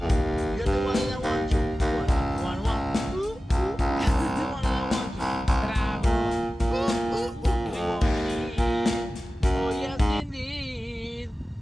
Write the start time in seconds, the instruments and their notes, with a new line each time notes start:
Already playing: baritone saxophone F2
0.09 baritone saxophone D#2, kick, closed hi-hat
0.38 closed hi-hat
0.66 baritone saxophone G2, kick, closed hi-hat
0.94 snare, closed hi-hat
1.23 baritone saxophone D#2, closed hi-hat
1.51 baritone saxophone D#2, kick, closed hi-hat
1.80 baritone saxophone D#2, kick, snare, closed hi-hat
2.08 baritone saxophone C#2, kick, closed hi-hat
2.38 closed hi-hat
2.65 baritone saxophone C#2, kick, closed hi-hat
2.95 snare, closed hi-hat
3.23 closed hi-hat
3.50 baritone saxophone C#2, kick, closed hi-hat
3.79 baritone saxophone C#2, kick, closed hi-hat
4.07 baritone saxophone C2, kick, closed hi-hat
4.36 closed hi-hat
4.63 baritone saxophone C2, kick, closed hi-hat
4.91 snare, closed hi-hat
5.20 baritone saxophone C2, snare, closed hi-hat
5.48 baritone saxophone C2, kick, closed hi-hat
5.75 baritone saxophone C2, kick, closed hi-hat
6.03 baritone saxophone A#2, kick, closed hi-hat
6.31 snare, closed hi-hat
6.60 baritone saxophone A#2, kick, snare, closed hi-hat
6.88 snare, closed hi-hat
7.17 closed hi-hat
7.44 baritone saxophone A#2, kick, closed hi-hat
7.73 baritone saxophone F2, closed hi-hat
8.01 baritone saxophone D#2, kick, crash
8.30 closed hi-hat
8.58 baritone saxophone A#2, kick, closed hi-hat
8.86 snare, closed hi-hat
9.15 snare, closed hi-hat
9.43 baritone saxophone F#2, kick, snare, closed hi-hat
9.71 closed hi-hat
9.99 baritone saxophone G#2, kick, closed hi-hat